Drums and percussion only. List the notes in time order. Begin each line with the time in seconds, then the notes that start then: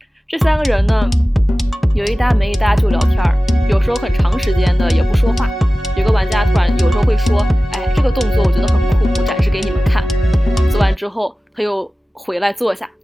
0.41 kick, cowbell
0.65 closed hi-hat
0.89 kick, closed hi-hat
1.02 high conga
1.12 closed hi-hat
1.36 kick
1.49 high conga
1.59 closed hi-hat
1.73 cowbell
1.83 kick
2.07 closed hi-hat
2.30 kick
2.54 closed hi-hat
2.78 kick, closed hi-hat
2.91 high conga
3.01 closed hi-hat, cowbell
3.25 kick
3.48 closed hi-hat, high conga
3.72 kick
3.96 closed hi-hat
4.19 kick
4.32 cowbell
4.43 closed hi-hat
4.67 kick, closed hi-hat
4.80 high conga
4.90 closed hi-hat
5.14 kick
5.27 high conga
5.37 closed hi-hat
5.61 kick, cowbell
5.85 closed hi-hat
6.08 kick
6.32 closed hi-hat
6.56 kick, closed hi-hat
6.69 high conga
6.79 closed hi-hat
6.92 cowbell
7.03 kick
7.26 closed hi-hat, high conga
7.39 closed hi-hat
7.50 kick
7.74 closed hi-hat
7.97 kick, cowbell
8.21 closed hi-hat
8.45 kick, closed hi-hat
8.58 high conga
8.68 closed hi-hat
8.92 kick
9.05 high conga
9.15 closed hi-hat
9.28 cowbell
9.39 kick
9.63 closed hi-hat
9.86 kick
10.10 closed hi-hat
10.34 kick, closed hi-hat
10.47 high conga
10.57 closed hi-hat, cowbell
10.81 kick